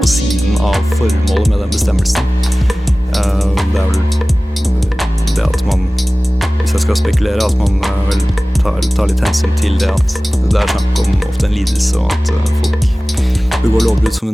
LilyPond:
<<
  \new Staff \with { instrumentName = "808-style bass" } { \clef bass \time 4/4 \key b \minor \tempo 4 = 169 b,,2 d,2~ | d,4 b,,4 b,,2 | b,,2 d,2~ | d,4 b,,4 a,,4. b,,8 |
b,,2 d,2~ | d,4 b,,4 b,,2 | b,,2 d,2~ | d,4 b,,4 b,,2 |
b,,2 d,2~ | d,4 b,,4 b,,2 | }
  \new DrumStaff \with { instrumentName = "Drums" } \drummode { \time 4/4 <cymc hh bd>8. tamb16 hh8 hh8 <hc hh>8 ss8 hh8 <hh tamb>16 ss16 | <hh bd>8. tamb16 hh8 <hh bd>8 <hc hh>8. tamb16 hh16 bd16 <hh ss>8 | <hh bd>8. tamb16 hh8 hh8 <hc hh>8 ss8 hh8 <hh tamb>16 ss16 | <hh bd>8. tamb16 hh8 <hh bd>16 ss16 <hc hh>8 hh16 tamb16 hh16 bd16 <hh ss>8 |
<hh bd>8. tamb16 hh8 hh8 <hc hh>8 ss8 hh8 <hh tamb>16 ss16 | <hh bd>8. tamb16 hh8 <hh bd>8 <hc hh>8. tamb16 hh16 bd16 <hh ss>8 | <hh bd>8. tamb16 hh8 hh8 <hc hh>8 ss8 hh8 <hh tamb>16 ss16 | <hh bd>8 <hh ss>16 tamb16 hh8 <hh bd>16 hc16 <hc hh>16 tamb8 tamb16 hh16 bd16 <hh ss>8 |
<hh bd>8. tamb16 hh8 hh8 <hc hh>8 ss8 hh8 <hh tamb>16 ss16 | <hh bd>8. tamb16 hh8 <hh bd>8 <hc hh>8. tamb16 hh16 bd16 <hh ss>8 | }
>>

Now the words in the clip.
på siden av formålet med den bestemmelsen. Det er vel det at man, hvis jeg skal spekulere, at man vel tar, tar, litt hensyn til det at det er snakk om ofte en lidelse, og at folk begår lovbrudd som